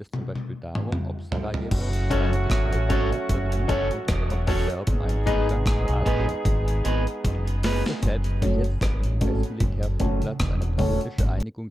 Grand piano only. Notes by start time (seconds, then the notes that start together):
2.10 C#4 F#4 A4 C#5
2.89 C#4 F#4 A4 C#5
3.68 C#4 F#4 A4 C#5
4.47 C#4 F#4 A4 C#5
5.26 D#4 G#4 B4 D#5
8.42 C#4 F#4 A4 C#5
9.21 C#4 F#4 A4 C#5
10.00 C#4 F#4 A4 C#5
10.78 C#4 F#4 A4 C#5